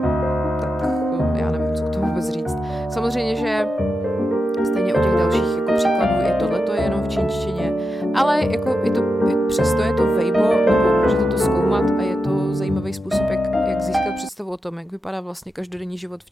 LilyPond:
<<
  \new Staff \with { instrumentName = "Grand piano" } { \time 3/4 \key g \minor \tempo 4 = 152 ees''8 c''8 ees''8 c''8 fis''8 c''8 | ees''8 bes'8 ees''8 bes'8 g''8 bes'8 | fis''8 d''8 fis''8 d''8 a''8 <c'' d'' ees''>8 | \tuplet 3/2 { <bes' d''>4 <a' c''>8~ <a' c''>8 <g' bes'>4 } <g' bes'>8 <bes' d''>8 |
<a' c''>8 <f' a'>8 <g' bes'>4 <bes' ees''>8 <ees'' g''>8 | \tuplet 3/2 { <d'' f''>4 <c'' ees''>8~ <c'' ees''>8 <bes' d''>4 } <cis'' e''>4 | <a' e''>4 <a' d''>4. <c'' ees''>8 | \tuplet 3/2 { <bes' d''>4 <a' c''>8~ <a' c''>8 <g' bes'>4 } <g' bes'>4 |
<a' c''>4 <g' bes'>4 <bes' ees''>8 <bes' d''>8 | <a' c''>8 <f' a'>8 <g' b'>4 <fis' a'>8 <g' bes'>8 | <d' a'>4 <d' g'>4 r4 | \key c \minor ees''4 f''4 g''4 | }
  \new Staff \with { instrumentName = "Grand piano" } { \time 3/4 \key g \minor d,4 ees'4 <c' ees'>4 | ees,4 ees'4 <bes ees'>4 | d,4 r4 d'4 | g,4 <bes d' g'>4 <bes d'>4 |
ees,4 <bes ees'>4 <bes ees' g'>4 | c,4 <a ees' a'>4 <cis, g a a'>4 | d,4 <fis a d'>4 <fis a d'>4 | g,4 <g bes d'>4 <g bes d'>4 |
ees,4 <g bes ees'>4 <g bes ees'>4 | <c, a ees'>4 <cis, g a e'>4 <d, fis c' ees'>4 | <g bes>4 d4 g,4 | \key c \minor c,4 <c' ees'>2 | }
>>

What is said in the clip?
tak eh, já nevím, co k tomu vůbec říct. Samozřejmě, že Stejně u těch dalších jako příkladů i tohle to je jenom v čínštině, ale jako je to, i přesto je to Weibo, nebo můžete to zkoumat a je to zajímavý způsob, jak, jak získat představu o tom, jak vypadá vlastně každodenní život v